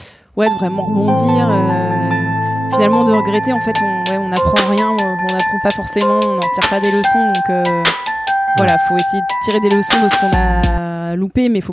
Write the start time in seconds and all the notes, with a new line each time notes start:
0.46 A2 E3 C4 A4 A5
1.08 C5 G5 C6
1.29 A5
1.49 B5 B6
1.69 A5 A6
1.90 A5 A6
2.11 A5 A6
2.72 C5 G5 C6
2.93 A5
3.13 B5 B6
3.34 A5 A6
3.55 A5 A6
3.75 A5 A6, closed hi-hat
4.06 closed hi-hat
4.36 C5 C6, closed hi-hat
4.57 clap, closed hi-hat
4.78 B5 B6, closed hi-hat
4.98 A5 A6, closed hi-hat
5.19 A5 A6
5.29 closed hi-hat
5.39 A5 A6, closed hi-hat
5.70 closed hi-hat
6.01 C5 C6, closed hi-hat
6.22 closed hi-hat
6.42 B5 B6, closed hi-hat
6.63 A5 A6, clap, closed hi-hat
6.83 A5 A6, open hi-hat
7.04 G5 G6, closed hi-hat
7.35 closed hi-hat
7.65 B5 B6, closed hi-hat
7.86 clap, closed hi-hat
8.06 A5 A6, closed hi-hat
8.27 G5 G6, closed hi-hat
8.48 G5 G6
8.58 closed hi-hat
8.68 G5 G6, closed hi-hat
8.99 closed hi-hat
9.29 B5 B6, closed hi-hat
9.51 closed hi-hat
9.71 A5 A6, closed hi-hat
9.91 G5 G6, clap, closed hi-hat
10.12 G5 G6, clap, open hi-hat
10.33 A1 A5 A6, closed hi-hat
10.63 A1, closed hi-hat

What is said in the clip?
ouais de vraiment rebondir. Finalement de regretter en fait on ouais on n'apprend rien, on n'apprend pas forcément, on n'en tire pas des leçons donc euh, voilà faut essayer de tirer des leçons de ce qu'on a loupé mais il faut